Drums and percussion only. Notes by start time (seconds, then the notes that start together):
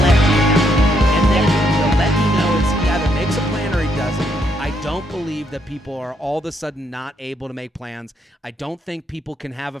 0.10 kick, crash
0.23 snare
0.32 open hi-hat
0.56 snare, open hi-hat
0.78 kick, open hi-hat
1.01 kick, open hi-hat
1.24 kick, open hi-hat
1.47 snare, open hi-hat
1.71 snare, open hi-hat
1.92 kick, open hi-hat
2.05 snare
2.16 open hi-hat
2.38 snare, open hi-hat
2.60 kick, open hi-hat
2.83 kick, open hi-hat
3.06 kick, open hi-hat
3.29 snare, open hi-hat
3.52 snare, open hi-hat
3.74 kick, open hi-hat
3.97 open hi-hat
4.19 snare, open hi-hat
4.42 kick, open hi-hat
4.64 kick, open hi-hat
4.87 kick, open hi-hat
5.09 snare, open hi-hat
5.33 open hi-hat
5.55 kick, open hi-hat
5.68 snare
5.80 open hi-hat
6.02 snare, open hi-hat
6.24 kick, open hi-hat
6.47 kick, open hi-hat
6.70 kick, open hi-hat
6.93 snare, open hi-hat
7.16 snare, open hi-hat